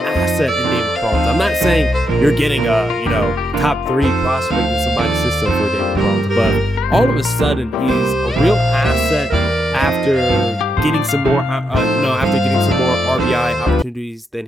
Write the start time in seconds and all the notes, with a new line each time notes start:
0.00 C4 D#4 F4 A4 C5 D#5
0.15 F2 F3 C4 D#4 A4
0.48 A4 D5
0.64 F3 C4 D#4 F4 A4
0.95 C5 F5
1.11 D2 F3 C4 D#4 F4 A4 C5
1.45 C5 D#5
1.61 C2 F3 C4 D#4 A4
1.93 A4 C5
2.08 A#1 D3 F3 A#3 D4 F4 A#4
2.57 D3 F3 A#3 D4 A#4
2.90 F4
3.06 F1 D3 F3 A#3 D4 G4 A#4
3.22 F4
3.37 G4
3.53 D3 F3 A#3 D4 F4 A#4
3.85 C4 D#4 F4 A4
4.01 F2 F3 C4 D#4 A4 C5
4.50 D2 F3 C4 D#4 A4 C5 F5
4.98 D#2 F3 C4 D#4 A4 D5
5.46 F2 F3 C4 D#4 A4 C5
5.79 G3 A#3 D4 F4 G4
5.95 G2 D3 F3 A#3 D4 G4 A#4
6.29 G4 A#4
6.44 G1 D3 F3 A#3 D4 G4
6.77 C5
6.92 A#1 D3 F3 A#3 D4 G4
7.25 A#4
7.39 D2 D3 F3 A#3 D4 G4
7.73 G3 A#3 C4 E4 G4
7.87 C2 C3 G3 A#3 E4 G4 C5
8.34 A#1 C3 G3 A#3 E4 G4 C5 F5
8.81 D2 C3 G3 C5 E5
8.86 A#3 E4 G4
9.30 E2 C3 G3 A#3 E4 A#4 D5
9.34 G4
9.78 F2 F3 C4 D#4 C5 D#5
9.83 A4
10.11 C5 F5
10.29 G2 F3 C4 D#4 A4
10.61 G4
10.77 A2 F3 C4 D#4 A4 C5
10.94 D5
11.09 F5
11.25 C3 F3 C4 D#4 A4 F5
11.72 A2 F3 A3 C4 D#4 F4 A4 C5
11.76 D#4 A4
12.21 G2 F3 C4 D#4 A4 C5 F5
12.54 F3 A3 C4 D#4 F4
12.70 F2 F3 C4 D#4 A4 D5
13.17 D#2 F3 C4 D#4 A4 C5
13.66 D2 D3 F3 G3 B3 D4 F4 G4 B4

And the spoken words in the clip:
asset in David Peralta. I'm not saying you're getting a you know a top three prospect in somebody's system for David Peralta, but all of a sudden he's a real asset after getting some more, uh, uh, you know, after getting some more RBI opportunities than